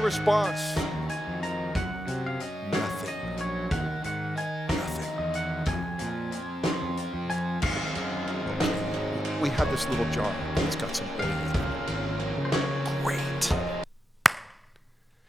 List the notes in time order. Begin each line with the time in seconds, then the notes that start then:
Already playing: F#5
0.10 G#2 D#3 F#5, closed hi-hat
0.43 D#4 G#5, closed hi-hat
0.76 F#4 A#5, kick, snare, closed hi-hat
0.94 D#2
1.08 D#4 G#5, closed hi-hat
1.27 F2
1.42 D#3 A#5, closed hi-hat
1.75 F#2 F#5, kick, closed hi-hat
2.07 C3 F#3, closed hi-hat
2.26 F5
2.40 C#4 D#5, closed hi-hat
2.73 F#4 C#5, snare, closed hi-hat
2.89 F#2
3.05 C#4 D#5, closed hi-hat
3.23 A#1
3.37 F#3 C#5, closed hi-hat
3.71 D#2 D#3 F#5, kick, closed hi-hat
4.03 G#2 D#3 F#5, closed hi-hat
4.36 D#4 G#5, closed hi-hat
4.68 F#4 A#5, kick, snare, closed hi-hat
4.86 D#2
5.01 D#4, closed hi-hat
5.18 E2 D#5
5.34 D#3 F#5, closed hi-hat
5.65 F2 G#5, kick, closed hi-hat
5.98 A#2 F3, closed hi-hat
6.31 C4, closed hi-hat
6.64 F4, snare, closed hi-hat
6.82 F2
6.97 C4, closed hi-hat
7.14 F2
7.30 F3 G#5, closed hi-hat
7.62 G#2 D#3 F#3 C4 D#4 G#4 F5, kick, crash
7.95 F#2 G#2 D#3 F#3 C4 D#4 G#4, ride
8.27 G#2 D#3 F#3 C4 D#4 G#4, ride
8.46 G#2
8.59 G#2 D#3 F#3 C4 D#4 G#4 D#5, snare, ride
8.92 G#2 D#3 F#3 C4 D#4 G#4, ride
9.24 G#2 D#3 F#3 C4 D#4 G#4, ride
9.57 D#2 D#3 A#3 C#4 G4 C#5, kick, ride
9.91 D#2 D#3 A#3 C#4 G4, ride
10.23 D#3 A#3 C#4 G4, ride
10.41 D#2
10.56 D#3 A#3 C#4 G4, kick, snare, ride
10.87 D#3 A#3 C#4 G4, ride
11.19 D#2 D#3 A#3 C#4 F5, ride
11.24 G4
11.54 C#2 C#3 F3 A#3 F4 A#4, kick, ride
11.86 G#1 C#3 F3 A#3 F4 A#4, ride
12.18 C#3 F3 A#3 F4 A#4, ride
12.37 C#3
12.45 C5
12.51 C#3 F3 A#3 F4 A#4 C#5, snare, ride
12.84 C#3 F3 A#3 F4 A#4, ride
13.17 C#3 F3 A#3 F4 A#4, ride
13.49 F2 F3 C4 F4 G#4 D#5, kick, ride